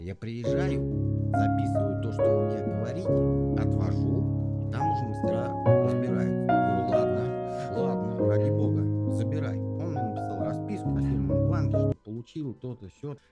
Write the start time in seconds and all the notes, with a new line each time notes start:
0.44 C#2 F4 G#4 C#5
0.91 G#2
1.34 C#3 F5
1.75 D#5
2.19 C#5
2.23 F4 G#4
2.67 F3
3.05 C#2 F4 G#4 C#5
3.52 G#2
3.96 C#3
4.80 G#5
5.23 F3 C#5
5.66 B2 F#4 C#5
6.07 F#3
6.49 D#4 F5
6.92 F#4 D#5
7.75 F#3 A#4
8.18 G#2 D#4 G#4 C5
8.63 D#3
9.07 C4
9.96 F#5
10.17 F5
10.40 D#3 D#5
10.85 C#2
11.29 G#2 C#5
11.73 C#3 G#4 D#5